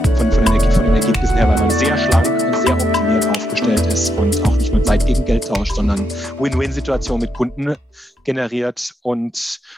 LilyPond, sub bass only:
\new Staff \with { instrumentName = "Sub bass" } { \clef bass \time 4/4 \key e \dorian \tempo 4 = 109 r8 e,,16 e,,8 r16 e,,16 r16 e,,8 e,16 r4 e,16 | r1 | r8 e,,16 e,,8 r16 e,,16 r16 e,,8 e,16 r4 e,16 | r8 e,,16 e,,8 r16 e,,16 r4 d,,16 r4 | }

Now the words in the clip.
von, von, den, von den Ergebnissen her, weil man sehr schlank, sehr optimiert aufgestellt ist und auch nicht nur Zeit gegen Geld tauscht, sondern Win-Win-Situationen mit Kunden generiert und,